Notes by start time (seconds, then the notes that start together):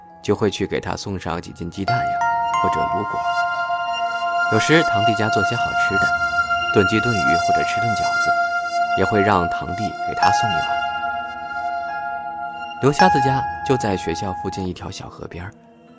Already playing: G#5
1.34 F5 F6
1.88 F5
2.21 A#5
2.54 C6
10.23 G#5
12.99 G#5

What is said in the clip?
就会去给他送上几斤鸡蛋呀，或者卤果。有时堂弟家做些好吃的，炖鸡炖鱼或者吃顿饺子，也会让堂弟给他送一碗。刘瞎子家就在学校附近一条小河边